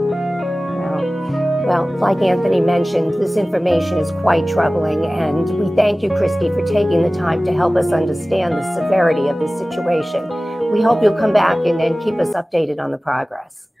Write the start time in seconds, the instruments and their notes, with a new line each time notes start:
Already playing: clean electric guitar C#3 B3, soft synth lead G#4
0.09 clean electric guitar F3, soft synth lead F5
0.39 clean electric guitar D#4, soft synth lead C#5
0.68 clean electric guitar F3
0.98 clean electric guitar D#4, soft synth lead B4
1.28 clean electric guitar C#3
1.33 soft synth lead D#5
1.59 clean electric guitar B3
1.64 soft synth lead B4
1.88 clean electric guitar F3
1.93 soft synth lead A#4
2.18 clean electric guitar B3
2.48 clean electric guitar F3, soft synth lead G#4
2.78 clean electric guitar D#4
3.09 clean electric guitar F3
3.38 clean electric guitar D#4
3.69 clean electric guitar F#2 C#4, soft synth lead D#5
3.99 clean electric guitar D#3, soft synth lead C#5
4.29 clean electric guitar C#4, soft synth lead A#4
4.58 clean electric guitar A#3, soft synth lead G#4
4.91 clean electric guitar D#3
5.19 clean electric guitar A#3, soft synth lead F#4
5.49 clean electric guitar C#4
6.10 clean electric guitar F#2 C#4, soft synth lead C#5
6.40 clean electric guitar D#3, soft synth lead B4
6.70 clean electric guitar C#4, soft synth lead G#4
7.00 clean electric guitar A#3, soft synth lead F#4
7.29 clean electric guitar D#3
7.60 clean electric guitar A#3, soft synth lead F4
7.89 clean electric guitar C#4
8.20 clean electric guitar A#3
8.51 clean electric guitar F3 G#4, soft synth lead F5
8.80 clean electric guitar B3, soft synth lead D#5
9.11 clean electric guitar G#4, soft synth lead B4
9.40 clean electric guitar D#4, soft synth lead A#4
9.70 clean electric guitar B3, soft synth lead F5
10.00 clean electric guitar D#4, soft synth lead D#5
10.29 clean electric guitar G#4, soft synth lead B4
10.60 clean electric guitar D#4, soft synth lead A#4
10.88 clean electric guitar E3 G#4, soft synth lead D#5
11.19 clean electric guitar B3, soft synth lead C#5
11.50 clean electric guitar G#4, soft synth lead B4
11.80 clean electric guitar D#4, soft synth lead A#4
12.10 clean electric guitar B3, soft synth lead G#4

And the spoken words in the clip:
Wow. Well, like Anthony mentioned, this information is quite troubling, and we thank you, Kristi, for taking the time to help us understand the severity of the situation. We hope you'll come back and, and keep us updated on the progress.